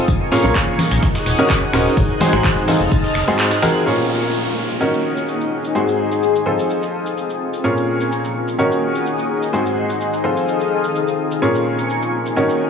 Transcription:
Already playing: F4
0.07 A#1 D#4 A#4 G#5 C#6, kick, tambourine
0.20 tambourine
0.32 A#2 C#4 F4 G#4 A#4 C#5, snare, open hi-hat, tambourine
0.44 A#1 A#2 C#4 F4 G#4 A#4 C#5, tambourine
0.50 G#4 C#5
0.55 kick, snare, clap, tambourine, high conga
0.68 tambourine
0.78 snare, open hi-hat, tambourine, high conga
0.91 A#1, snare, tambourine
1.03 C#5 F#5 D#6, kick, snare, tambourine
1.14 snare, tambourine
1.26 D#1, snare, open hi-hat, tambourine
1.39 D#3 C#4 D#4 F#4 A#4 C#5, tambourine
1.50 kick, clap, tambourine
1.62 tambourine
1.73 D#1 C#4 D#4 F#4 A#4 C5, finger snap, open hi-hat, tambourine
1.86 snare, tambourine
1.97 G#1 C5 G#5 F#6, kick, open hi-hat, tambourine
2.10 tambourine
2.20 G#2 C4 D#4 F#4 G#4 C5, open hi-hat, tambourine, high conga
2.33 G#1 G#2 C4 D#4 F#4 G#4 C5, finger snap, tambourine
2.44 kick, snare, clap, tambourine, high conga
2.56 snare, tambourine
2.68 F3 C4 D#4 F4 A4 C5 D#5 A5 F6, open hi-hat, tambourine, high conga
2.80 F1, tambourine
2.89 F4, kick, tambourine
3.04 snare, open hi-hat, tambourine
3.15 F1, finger snap, clap, open hi-hat, tambourine
3.28 G#2 C4 D#4 F#4 G#4 C5, snare, tambourine
3.39 C5 G#5 F#6, snare, clap, tambourine
3.51 snare, tambourine
3.62 C4 D#4 F#4 G#4 A#4, snare, open hi-hat, tambourine, high conga
3.75 tambourine
3.86 A#2 A#3 C#4 F4 G#4 A#4 C#5 G#5 C#6, downlifter, shaker
3.99 D#4, shaker
4.17 C#5
4.23 shaker
4.29 G#4
4.34 shaker
4.46 shaker
4.70 shaker
4.80 D#3 C#4 D#4 F#4 A#4 C#5 F#5 D#6, shaker
4.94 shaker
5.17 shaker
5.29 shaker
5.41 shaker
5.65 shaker
5.75 G#2 C4 D#4 F#4 G#4 C5 C6, shaker
5.88 shaker
6.12 shaker
6.23 shaker
6.35 shaker
6.46 F3 C4 D#4 F4 A4 C5 F5 D#6
6.59 shaker
6.70 shaker
6.77 F4
6.83 shaker
7.06 shaker
7.17 shaker
7.30 shaker
7.54 shaker
7.64 A#2 A#3 C#4 F4 G#4 A#4 C#5 G#5 C#6, shaker
7.68 D#4
7.75 G#4, shaker
8.01 shaker
8.07 C#5
8.12 shaker
8.24 shaker
8.48 shaker
8.59 D#3 C#4 D#4 F#4 A#4 C#5 F#5 D#6, shaker
8.72 shaker
8.95 shaker
9.06 shaker
9.19 shaker
9.43 shaker
9.53 G#2 C4 D#4 F#4 G#4 C5 F#5 C6, shaker
9.66 shaker
9.90 shaker
10.01 shaker
10.13 shaker
10.24 F3 C4 D#4 F4 A4 C5 F5 D#6
10.37 F4, shaker
10.48 shaker
10.61 shaker
10.84 shaker
10.95 shaker
11.08 shaker
11.31 shaker
11.42 A#2 A#3 C#4 F4 G#4 A#4 C#5 G#5 C#6, shaker
11.53 D#4 G#4, shaker
11.79 shaker
11.85 C#5
11.90 shaker
12.02 shaker
12.26 shaker
12.36 D#3 C#4 D#4 F#4 A#4 C#5 F#5 D#6, shaker
12.50 shaker

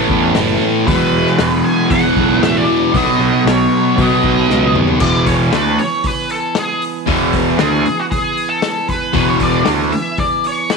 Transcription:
Already playing: A2 E3 A3 B3 C#4 A4 B4
0.10 E2, kick
0.35 F#1, snare, open hi-hat
0.85 E1 E2 B2 F#3 E4 G#4 B4, kick, open hi-hat
0.91 E3
1.13 E1
1.26 snare
1.38 E1, snare, open hi-hat
1.65 G#5
1.90 E2 B2 F#5, kick, open hi-hat
1.95 E3
2.17 B1, kick
2.42 A1 E5, snare, open hi-hat
2.58 D5
2.93 B1 B2 F#3 B3 D#4 A4 D#5, kick, open hi-hat
3.20 B1
3.45 B1 C#5, snare, open hi-hat
3.97 B2 F#3 B3, kick, open hi-hat
4.01 D#5
4.24 B1, kick
4.49 C#2, snare
4.63 high tom
4.75 D#2, mid tom
4.88 floor tom
5.00 E1 E2 B2 E3 B3 B4 D5 G#5, kick, crash
5.26 C#5, kick, open hi-hat
5.52 D2 D3 A3 D4 B4, snare, open hi-hat
5.79 C#5, open hi-hat
6.04 B4, kick, open hi-hat
6.29 A4, open hi-hat
6.55 G#4, snare, open hi-hat
6.82 open hi-hat
7.06 E1 E2 B2 E3, kick, open hi-hat
7.33 kick, open hi-hat
7.58 D2 D3 A3 D4 G#4, snare, open hi-hat
7.86 open hi-hat
8.00 F#4
8.11 G#4, kick, open hi-hat
8.37 open hi-hat
8.50 A4
8.62 snare, open hi-hat
8.89 B4, kick, open hi-hat
9.13 E1 E2 B2 E3, kick, open hi-hat
9.30 C#5
9.40 D5, kick, open hi-hat
9.65 D2 D3 A3 D4, snare, open hi-hat
9.92 E5, open hi-hat
10.18 D5, kick, open hi-hat
10.44 C#5, open hi-hat
10.70 B4, snare, open hi-hat

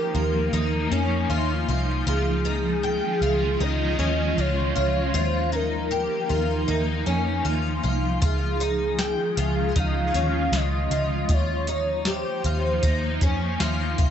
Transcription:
Already playing: F3 A#3 D#4 G4 A#4
0.15 D#2 F4
0.53 D#2 D#4
0.91 F2 C#4
1.30 D#2 F4
1.68 C2 F4
2.05 C#2 D#3 G#3 C#4 F4 G#4
2.45 D#4
2.83 G5
3.21 C#2 F4
3.60 C#2 D#4 D#5
3.99 D#2 C#4
4.38 C#2 F4 C#5
4.76 C#2 F4
5.14 D#2 F3 A#3 D#4 F4 C5
5.52 D#4 A#4
5.91 G4
6.29 D#2 F4
6.68 D#2 D#4
7.06 F2 C#4
7.45 D#2 F4
7.83 C2 F4
8.22 C#2 D#3 G#3 C#4 F4 G#4, kick, closed hi-hat
8.60 D#4, closed hi-hat
8.99 G5, snare, closed hi-hat
9.37 C#2 F4, closed hi-hat
9.76 C#2 D#4 F5, kick, closed hi-hat
10.14 D#2 C#4, closed hi-hat
10.52 C#2 F4, snare, closed hi-hat
10.57 D#5
10.90 C#2 F4, closed hi-hat
11.29 D#2 F3 A#3 D#4 F4, kick, closed hi-hat
11.34 C#5
11.67 D#4, closed hi-hat
12.05 G4, snare, closed hi-hat
12.10 C5
12.44 D#2 F4, closed hi-hat
12.83 D#2 D#4, kick, closed hi-hat
13.21 F2 C#4, kick, closed hi-hat
13.60 D#2 F4, snare, closed hi-hat
13.98 C2 F4, kick, closed hi-hat

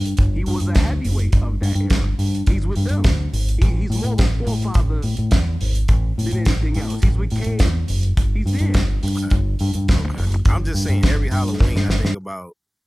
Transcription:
Already playing: G2
0.06 closed hi-hat
0.17 G1, kick, closed hi-hat
0.46 G2, open hi-hat
0.60 G2, closed hi-hat
0.75 D2, kick, snare, closed hi-hat
1.05 F#1, open hi-hat
1.19 closed hi-hat
1.32 G1, kick, closed hi-hat
1.62 G2, open hi-hat
1.75 G2, closed hi-hat
1.90 G1, kick, snare, closed hi-hat
2.19 G2, open hi-hat
2.35 closed hi-hat
2.46 G1, kick, closed hi-hat
2.75 G2, open hi-hat
2.89 G2, closed hi-hat
3.04 D2, kick, snare, closed hi-hat
3.33 G#1, open hi-hat
3.48 closed hi-hat
3.62 A1, kick, closed hi-hat
3.90 A2, open hi-hat
4.04 A2, closed hi-hat
4.18 A1, kick, snare, closed hi-hat
4.47 A2, open hi-hat
4.62 closed hi-hat
4.74 A1, kick, closed hi-hat
5.02 A2, open hi-hat
5.17 A2, closed hi-hat
5.31 E2, kick, snare, closed hi-hat
5.61 G#1, open hi-hat
5.75 closed hi-hat
5.88 A1, kick, closed hi-hat
6.18 A2, open hi-hat
6.31 A2, closed hi-hat
6.45 A1, kick, snare, closed hi-hat
6.74 A2, open hi-hat
6.90 closed hi-hat
7.02 A1, kick, closed hi-hat
7.30 A2, open hi-hat
7.44 A2, closed hi-hat
7.59 E2, kick, snare, closed hi-hat
7.88 F#1, open hi-hat
8.03 closed hi-hat
8.17 G1, kick, closed hi-hat
8.46 G2, open hi-hat
8.59 G2, closed hi-hat
8.74 G1, kick, snare, closed hi-hat
9.03 G2, open hi-hat
9.18 closed hi-hat
9.30 G1, kick, closed hi-hat
9.59 G2, open hi-hat
9.74 G2, closed hi-hat
9.88 D2, kick, snare, closed hi-hat
10.18 F#1, open hi-hat
10.32 closed hi-hat
10.45 G1, kick, closed hi-hat
10.74 G2, open hi-hat
10.88 G2, closed hi-hat
11.03 G1, kick, snare, closed hi-hat
11.31 G2, open hi-hat
11.48 closed hi-hat
11.60 G1, kick, snare
11.74 G2, snare
11.88 G1, snare
12.03 G2, snare

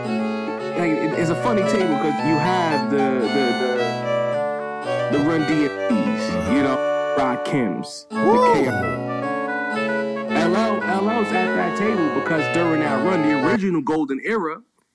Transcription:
0.03 A3 C#4 F#4
0.07 A2 C#4 F#4
0.22 G#4
0.47 A4
0.59 C#3 F#4 A4
0.74 G#4
0.86 A4
1.12 B2 F#4 C#5
1.40 D5
1.60 A3 E4
1.65 C#3 E4 E5
1.80 F#5
1.92 G5
2.17 B2 A5
2.45 B5
2.71 A2 C#4 A5
2.98 G5
3.20 A3 D4 F#4
3.24 C3 D4 F#5
3.78 B2 E4 E5
4.05 D5
4.32 D3 D4
4.59 F#4
4.82 B2 D4 G4
4.86 G4 C#5
4.99 D5
5.13 E5
5.38 G2 F#5
5.52 E5
5.78 D5
5.89 A2 E4 A4 C#5
6.06 B4
6.20 C#5
6.45 D3 D4 F#4 A4 D5
8.11 A3 C#4 A4
8.15 A2 C#5
8.29 D5
8.42 E5
8.68 B2 C#4 F#5
8.83 E5
9.09 D5
9.22 D3 C#5
9.48 B4
9.70 A3 C#4 A4
9.75 C#3 E4 A4
9.89 B4
10.16 C#5
10.28 A2 F#4 A4
10.42 B4
10.54 C#5
10.80 G#2 E4 B4
11.08 A4
11.29 A3 C#4 F#4 A4
11.33 F#2
11.47 B4
11.60 C#5
11.85 G#2 D5
11.97 C#5
12.26 B4
12.36 B2 A4 C#5
12.64 G#4
12.84 A3 C#4 A4
12.88 A2 F#4 A4
13.04 G#4
13.30 A4
13.42 B2 F#4

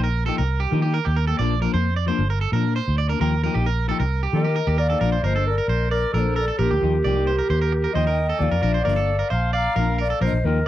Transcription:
Already playing: A#1
0.04 A#4
0.25 F3 A#3 D#4 G4 A4
0.38 C2 A#4
0.60 G4
0.71 D#3 F3 A#3 D#4 G4
0.82 A#3 D#4 G4
0.94 A#4
1.05 D#2 G4
1.16 A#4
1.27 A#3 G4 A4
1.39 A#1 F3 A#3 D4 D5
1.61 F3 A#3 D4 A#4
1.74 F2 A#3 C5
1.96 D5
2.06 F3 A#3 D4 C5
2.19 G1
2.30 A#4
2.41 A4
2.52 A#2 F3 D4 A#4
2.63 A#3 D4
2.76 C5
2.88 D2
2.98 D5
3.09 A#3 D4 A#4
3.20 D#2 F3 A#3 G4 A#4, muted clean electric guitar stroke
3.43 F3 A#3 D#4 G4 A#4
3.53 A#1 A#3 D#4 G4
3.66 A#4
3.88 F3 A#3 D#4 G4 A4
4.00 C2 A#4
4.23 G4
4.33 D#3 F3 A#3 D#4 G4 A#4 D#5
4.44 A#3 D#4 G4
4.56 A#4
4.67 D#2 G4
4.78 A#4 D5 F5
4.89 A#3 D#4 G4 A4
5.00 A#1 F3 A#3 D4 A#4
5.12 C5
5.23 G1 F3 A#3 A#4 C5 D#5, muted clean electric guitar stroke
5.34 A#3 D4 A4
5.47 A#4 D5
5.58 A#4
5.68 A#1 C5
5.91 A#4 D5
6.13 A#1 F3 A#3 A4 A#4 D5
6.17 D4 C5
6.25 A#3 D4
6.35 A4 A#4
6.40 D5
6.48 A4
6.58 A#1 F3 A#3 D4 G4 A#4
6.71 D2 G4
6.81 D#2 F3 A#3 D#4 G4
7.04 C2 F3 A#3 D#4 G4 D5
7.16 A#3 D#4 G4
7.27 C5
7.39 A#4
7.50 D#2 C5
7.62 A#4
7.72 muted clean electric guitar stroke
7.84 A#4
7.93 D#2 F3 A#3 D#4 G4 C5 D#5 G5
8.04 A#3 D#4 G4 A#4
8.29 A4
8.39 D#2 F3 A#3 D#4 D5 F5
8.43 G4
8.51 F2 A#4
8.62 A#1 F3 D4 A#4, muted clean electric guitar stroke
8.74 C5
8.84 G1 F3 A#3 D4 A#4 D5
8.89 F5
8.96 A#3 D4 A4
9.19 A#4
9.30 A#1 C5 F5 A#5
9.38 A5
9.53 D5 F5 A#5
9.76 A#1 F3 A#3 D4 A#4
9.86 A#3 D4
9.98 A#4 D5
10.03 F5
10.10 A4
10.20 A#1 F3 A#3 D4 A#4 C5
10.25 D#5
10.33 A#1
10.44 D#2 F3 A#3 D#4 G4 A#4 D#5

